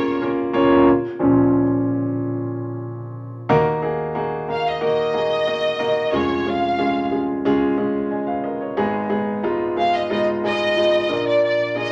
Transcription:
Already playing: grand piano A#1 A#2 A#3 C#4 F4 G#4 A#4, violin section C#5
0.21 grand piano A#3 C#4 F4 A#4
0.53 grand piano A#3 C#4 F4 C#5
1.19 grand piano A#2 F3 C#4
3.49 grand piano D#2 D#3 A#3 D#4 F#4 A#4
3.82 grand piano A#3 D#4 F#4 G#4
4.15 grand piano A#3 D#4 F#4 G#4
4.48 grand piano A#3 D#4 F#4 A#4, violin section F5
4.68 violin section D#5
4.81 grand piano A#3 D#4 F#4 A#4, violin section D#5
5.14 grand piano A#3 D#4 F#4 G#4
5.46 grand piano A#3 D#4 F#4 A#4
5.79 grand piano A#3 D#4 F#4 A#4
6.12 grand piano F1 F2 G#3 C#4 F4 G#4, violin section C#5
6.46 grand piano G#3 C#4 F4 G#4, violin section F5
6.79 grand piano G#3 C#4 F4 G#4
7.12 grand piano G#3 C#4 F4 G#4
7.45 grand piano G#3 C#4 F4 G#4
7.78 grand piano G#3 C#4 F4 G#4
8.11 grand piano D#5 G#5
8.27 grand piano B4 F5
8.44 grand piano A#4 D#5
8.61 grand piano G#4 C#5
8.77 grand piano G#1 G#2 G#3 B3 D#4 G#4
9.10 grand piano G#3 B3 D#4 G#4
9.43 grand piano G#3 B3 D#4 F4
9.76 grand piano G#3 B3 D#4 G#4, violin section F5
9.95 violin section D#5
10.10 grand piano G#3 B3 D#4 F4, violin section D#5
10.43 grand piano G#3 B3 D#4 G#4, violin section D#5
10.76 grand piano G#3 B3 D#4 F4
11.09 grand piano A#1 A#2 A#3 D4 F4 A#4
11.27 violin section D5
11.44 violin section D5
11.75 grand piano A#3 D4 F4 G#4, violin section D#5

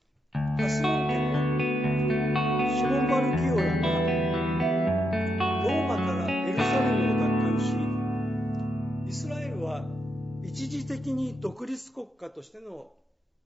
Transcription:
0.35 clean electric guitar D2, ambient pad D3 A3 B3 F#4
0.59 clean electric guitar A3
0.84 clean electric guitar F#4
1.09 clean electric guitar B3
1.34 clean electric guitar D3
1.60 clean electric guitar B3
1.84 clean electric guitar D2
2.10 clean electric guitar A3
2.36 clean electric guitar F#4
2.59 clean electric guitar B3
2.85 clean electric guitar D3
3.09 clean electric guitar B3
3.32 clean electric guitar E2, ambient pad E3 G3
3.58 clean electric guitar G3
3.83 clean electric guitar E4, vibraphone B4
4.08 clean electric guitar B3
4.34 clean electric guitar E3
4.60 clean electric guitar B3, vibraphone E5
4.87 clean electric guitar F#2
5.13 clean electric guitar A3
5.40 clean electric guitar F#4
5.69 clean electric guitar C#4
5.98 clean electric guitar F#3
6.28 clean electric guitar C#4
6.57 clean electric guitar D2 A2 D3 A3 B3 F#4

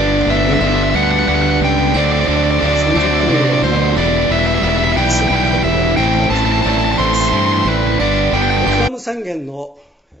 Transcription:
Already playing: fingered electric bass G1, overdriven electric guitar G2 D3 G3 B3 D4 D5, string section D4 G4 D5, vibraphone B4
0.26 fingered electric bass G1, overdriven electric guitar G2 D3 G3 B3 D4 E5
0.37 overdriven electric guitar E5
0.46 overdriven electric guitar E5
0.53 overdriven electric guitar E5
0.60 fingered electric bass G1, overdriven electric guitar G2 D3 G3 B3 D4 E5, vibraphone C6
0.68 overdriven electric guitar E5
0.76 overdriven electric guitar E5
0.83 overdriven electric guitar E5
0.90 fingered electric bass D2, vibraphone B4, overdriven electric guitar E5
0.95 overdriven electric guitar G2 D3 G3 B3 D4 F#5
1.04 overdriven electric guitar F#5
1.11 overdriven electric guitar F#5
1.19 overdriven electric guitar F#5
1.28 fingered electric bass D2, overdriven electric guitar G2 D3 G3 B3 D4 F#5
1.35 overdriven electric guitar F#5
1.42 overdriven electric guitar F#5
1.50 overdriven electric guitar F#5
1.61 fingered electric bass C#2, vibraphone D5, overdriven electric guitar G5
1.94 fingered electric bass D2, overdriven electric guitar D3 A3 C4 F#4 D5, distorted electric guitar F#3 D4, string section A4 C6, vibraphone C5
2.05 overdriven electric guitar D5
2.12 overdriven electric guitar D5
2.20 overdriven electric guitar D5
2.28 fingered electric bass D2, overdriven electric guitar D3 A3 C4 F#4 D5, distorted electric guitar F#3 D4
2.36 overdriven electric guitar D5
2.43 overdriven electric guitar D5
2.51 overdriven electric guitar D5
2.60 fingered electric bass D2, overdriven electric guitar D3 A3 C4 F#4 D5, distorted electric guitar F#3 D4, vibraphone D5
2.66 overdriven electric guitar D5
2.74 overdriven electric guitar D5
2.83 overdriven electric guitar D5
2.90 overdriven electric guitar D5
2.95 fingered electric bass D2, overdriven electric guitar D3 A3 C4 F#4 D5, distorted electric guitar F#3 D4, vibraphone C5
3.06 overdriven electric guitar D5
3.14 overdriven electric guitar D5
3.21 overdriven electric guitar D5
3.29 fingered electric bass C3, overdriven electric guitar D3 A3 C4 F#4 D5, distorted electric guitar F#3 D4
3.35 overdriven electric guitar D5
3.44 overdriven electric guitar D5
3.53 overdriven electric guitar D5
3.62 fingered electric bass D2, overdriven electric guitar C5, vibraphone D5
3.96 fingered electric bass E1, overdriven electric guitar E3 G3 B3 E4 D5, string section G4 E5 B5, vibraphone D5
4.29 fingered electric bass E1, overdriven electric guitar E3 G3 B3 E4 E5
4.39 overdriven electric guitar E5
4.47 overdriven electric guitar E5
4.55 overdriven electric guitar E5
4.63 fingered electric bass E1, overdriven electric guitar E3 G3 B3 E4 E5, vibraphone E5
4.69 overdriven electric guitar E5
4.78 overdriven electric guitar E5
4.84 overdriven electric guitar E5
4.92 overdriven electric guitar E5
4.97 fingered electric bass B1, overdriven electric guitar E3 G3 B3 E4 G5, vibraphone D5
5.05 overdriven electric guitar G5
5.13 overdriven electric guitar G5
5.21 overdriven electric guitar G5
5.28 fingered electric bass B1, overdriven electric guitar E3 G3 B3 G5
5.33 overdriven electric guitar E4 G5
5.44 overdriven electric guitar G5
5.51 overdriven electric guitar G5
5.59 overdriven electric guitar G5
5.63 fingered electric bass E1, vibraphone E5, overdriven electric guitar E5
5.97 fingered electric bass A1, overdriven electric guitar A2 E3 A3 C4 E4 G5, string section C4 E4 A4 A5, vibraphone C5
6.30 fingered electric bass A1, overdriven electric guitar A2 E3 A3 C4 E4 A5
6.38 overdriven electric guitar A5
6.45 overdriven electric guitar A5
6.52 overdriven electric guitar A5
6.62 fingered electric bass A1, overdriven electric guitar A2 E3 A3 A5, vibraphone D5
6.66 overdriven electric guitar C4 E4 A5
6.78 overdriven electric guitar A5
6.85 overdriven electric guitar A5
6.92 overdriven electric guitar A5
6.98 fingered electric bass A1, overdriven electric guitar A2 E3 A3 C4 E4 C6, vibraphone C5
7.06 overdriven electric guitar C6
7.14 overdriven electric guitar C6
7.21 overdriven electric guitar C6
7.29 fingered electric bass G2, overdriven electric guitar A2 E3 C6
7.33 overdriven electric guitar A3 C4 E4 C6
7.46 overdriven electric guitar C6
7.52 overdriven electric guitar C6
7.59 overdriven electric guitar C6
7.65 fingered electric bass A1, overdriven electric guitar B4, vibraphone D5
7.98 fingered electric bass G1, overdriven electric guitar G2 D3 G3 B3 D4 D5, string section D4 G4 D5, vibraphone B4
8.33 fingered electric bass G1, overdriven electric guitar G2 D3 G3 B3 D4 G5
8.42 overdriven electric guitar G5
8.50 overdriven electric guitar G5
8.58 overdriven electric guitar G5
8.66 fingered electric bass G1, overdriven electric guitar G2 D3 G3 B3 D4 G5, vibraphone C6
8.73 overdriven electric guitar G5
8.81 overdriven electric guitar G5

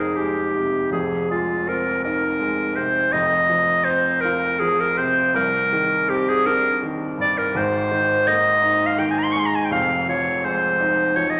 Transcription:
Already playing: grand piano F1 F2 G#3 A#3 D#4
0.00 clarinet G#4
0.16 grand piano G#3, clarinet G4
0.56 grand piano C3
0.91 grand piano F1 F2, clarinet G#4
1.31 grand piano G#3, clarinet F4
1.67 grand piano C4, clarinet A#4
2.04 grand piano D#4, clarinet A#4
2.40 grand piano G#3
2.76 grand piano C3, clarinet C5
3.13 grand piano F1 F2, clarinet D#5
3.50 grand piano F3
3.84 grand piano C4, clarinet C5
4.21 grand piano F4, clarinet A#4
4.60 grand piano F3, clarinet G#4
4.80 clarinet A#4
4.98 grand piano C3, clarinet C5
5.35 grand piano C2, clarinet A#4
5.73 grand piano D#3
6.08 grand piano C4, clarinet G4
6.29 clarinet G#4
6.46 grand piano D4, clarinet A#4
6.82 grand piano D#3
7.18 grand piano G2, clarinet D5
7.38 clarinet A#4
7.55 grand piano G#1 G#2, clarinet C5
7.91 grand piano D#3
8.28 grand piano A#3, clarinet D#5
8.62 grand piano D#4
8.86 clarinet F5
8.98 grand piano D#3, clarinet G5
9.11 clarinet G#5
9.19 clarinet A#5
9.23 clarinet C6
9.32 grand piano G#3, clarinet C#6
9.39 clarinet C6
9.46 clarinet A#5
9.55 clarinet G#5
9.65 clarinet G5
9.71 grand piano F1 F2, clarinet F5
10.09 grand piano F3, clarinet C#5
10.44 grand piano G#3, clarinet C5
10.80 grand piano D#4
11.16 grand piano F3, clarinet C#5
11.30 clarinet D#5

